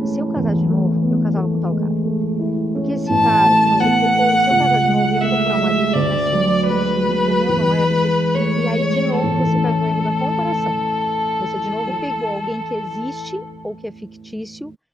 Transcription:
Already playing: A1 G#3 A3 B3 E4 A4 E5 A5
0.01 C#4
0.36 E2
0.70 A3
1.03 B3
1.36 A3
1.70 G#3
2.05 A3
2.39 E4
2.75 C#4
3.10 A1 A5
3.45 A3
3.80 B3 F#5
4.15 A3
4.50 C#2
4.85 G#3
5.21 A3 E5
5.58 G#3
5.94 D2 D5
6.32 F#3
6.68 G#3 B4
7.09 F#3
7.49 E2
7.90 G#3
8.35 A3 C#5
8.79 G#3
9.20 A1 A4
9.31 E2
9.39 E3
9.47 A3
9.55 C#4
9.63 E4

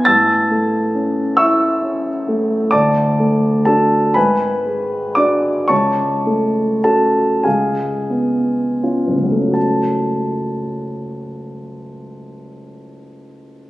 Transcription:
0.05 A1 A5 E6 A6
0.51 A3
0.95 C#4
1.37 E4 E5 C#6 E6
1.82 C#4
2.28 A3
2.71 D2 D5 A5 D6
3.20 A3
3.65 D4 F#4 A4 A5
4.14 G#1 B4 G#5 B5
4.65 G#3
5.15 D4 F#4 D5 D6
5.68 C#2 C#5 A5 C#6
6.26 A3
6.84 C#4 F#4 A4 A5
7.44 C#2 G#4 F5 G#5
8.10 B3
8.83 C#4 F4
9.07 F#1
9.16 C#2
9.23 F#3
9.32 A3
9.39 C#4
9.48 F#4
9.54 A5

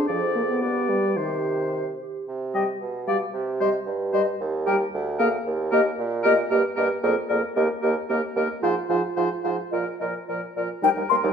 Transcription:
0.08 F2 F3 G#4 C5 D5
0.36 A#3
0.49 B3
0.62 G2 G4 B4 D5
0.89 G3
1.16 C3 D#3 G4 C5
1.73 C5
2.00 G4
2.28 C3
2.54 G3 G4 D#5 G5
2.81 B2
3.07 G3 G4 D5 F5
3.33 C3
3.60 G3 G4 C5 D#5
3.86 G2
4.13 G3 G4 C5 D#5
4.40 D#2
4.67 G3 G4 A#4 G5
4.94 D2
5.19 A#3 G#4 A#4 F5
5.47 D#2
5.71 A#3 G4 A#4 D#5
5.99 A#2
6.23 A#3 G4 A#4 D#5
6.50 G2 A#3 G4 A#4 D#5
6.76 G2 A#3 G4 A#4 D#5
7.03 F2 A#3 G#4 A#4 D5
7.29 F2 A#3 G#4 A#4 D5
7.56 D#2 A#3 G4 A#4 D#5
7.81 D#2 A#3 G4 A#4 D#5
8.09 D#2 A#3 G4 A#4 D#5
8.36 D#2 A#3 G4 A#4 D#5
8.62 G#2 F3 F4 C5 F5
8.89 G#2 F3 F4 C5 F5
9.16 G#2 F3 F4 C5 F5
9.43 G#2 F3 F4 C5 F5
9.71 A#2 F3 F4 A#4 D#5
9.99 A#2 F3 F4 A#4 D#5
10.28 A#2 F3 F4 A#4 D5
10.56 A#2 F3 F4 A#4 D5
10.82 D#2 G3 D#4 A#4 G5
10.97 D#2 G3 D#4
11.09 D#2 G3 A#3 C6
11.23 D#2 G3 D#4

